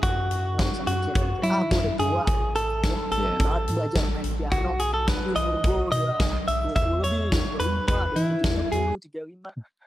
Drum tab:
HH |xxxxxxxx|xxxxxxxx|xxxxxxxx|xxxxxxxx|
SD |--o---o-|--o---o-|--o---o-|--o---o-|
BD |o-o-o-o-|o-o-o-o-|o-o-o-o-|o-o-o-o-|